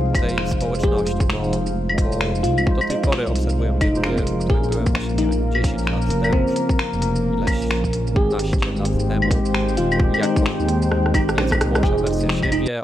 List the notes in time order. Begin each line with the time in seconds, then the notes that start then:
Already playing: C2 F3 G#3 D#4 F4 G#4 C5 F5
0.11 G#3 D#4, kick
0.15 F1 F4 C5, open hi-hat, claves
0.29 shaker
0.38 finger snap
0.51 kick, shaker
0.61 open hi-hat
0.75 shaker
0.79 F1 G#3 D#4, kick
0.84 F4 G#4
0.88 C5
0.98 shaker
1.07 open hi-hat
1.20 kick, shaker
1.30 finger snap
1.44 shaker
1.53 open hi-hat
1.66 shaker
1.89 claves
1.94 G#3 D#4, kick
1.98 F4 C5, open hi-hat
2.12 shaker
2.21 finger snap
2.35 shaker
2.43 C2 F4, open hi-hat
2.58 claves, shaker
2.63 G#3 D#4, kick
2.68 F4 C5
2.81 claves, shaker
2.90 D#4, open hi-hat
3.03 kick, shaker
3.12 finger snap
3.27 C2, shaker
3.35 open hi-hat
3.49 shaker
3.81 F1 D#4, kick, open hi-hat, claves
3.93 G#3 D#4 F4 C5, shaker
4.02 G#3 D#4 F4 A#4, finger snap
4.17 kick, shaker
4.27 open hi-hat
4.41 shaker
4.46 A#1 F3 A#3 G#4, kick
4.52 C#4 A#4
4.63 shaker
4.70 A#4, open hi-hat
4.86 kick, shaker
4.95 finger snap
5.09 shaker
5.18 D#4, open hi-hat
5.32 shaker
5.55 claves
5.60 F3 A#3, kick, open hi-hat
5.66 C#4 A#4
5.78 shaker
5.87 finger snap
6.02 shaker
6.10 F1, open hi-hat
6.24 claves, shaker
6.29 F3 A#3 C4, kick
6.34 C#3 A#4
6.47 shaker
6.56 open hi-hat
6.69 kick, shaker
6.79 finger snap
6.93 F1, shaker
7.02 open hi-hat
7.16 shaker
7.43 A#1 F3 A#3, kick
7.47 C#4 A#4, open hi-hat, claves
7.62 shaker
7.71 finger snap
7.84 kick, shaker
7.93 open hi-hat
8.07 shaker
8.12 G#1 D#3 G#3, kick
8.16 G#3 C4 G4 G#4
8.30 shaker
8.38 D#4, open hi-hat
8.53 C5, kick, shaker
8.62 finger snap
8.67 G5
8.76 shaker
8.85 open hi-hat
9.00 shaker
9.22 claves
9.27 D#3 G#3, kick
9.31 C4 G4, open hi-hat
9.45 shaker
9.54 finger snap
9.68 shaker
9.77 D#1 F4, open hi-hat
9.92 claves, shaker
9.96 D#3 G#3, kick
10.01 C4 G4
10.14 claves, shaker
10.23 D#4, open hi-hat
10.36 kick, shaker
10.46 finger snap
10.60 D#2, shaker
10.69 open hi-hat
10.82 shaker
10.92 cross-stick
11.06 cross-stick
11.11 G#1 D#3 G#3 D#4, kick, open hi-hat, claves
11.16 C4 G4
11.29 cross-stick, shaker
11.37 A#1, finger snap, cross-stick
11.51 kick, cross-stick, claves, shaker
11.61 C2, cross-stick, open hi-hat
11.75 cross-stick, shaker
11.80 F1 F3 G#3 D#4 G#4, kick
11.85 F4 C5
11.98 shaker
12.07 open hi-hat
12.20 shaker
12.29 G#4, finger snap
12.43 kick, claves, shaker
12.52 D#4, open hi-hat, claves
12.60 F5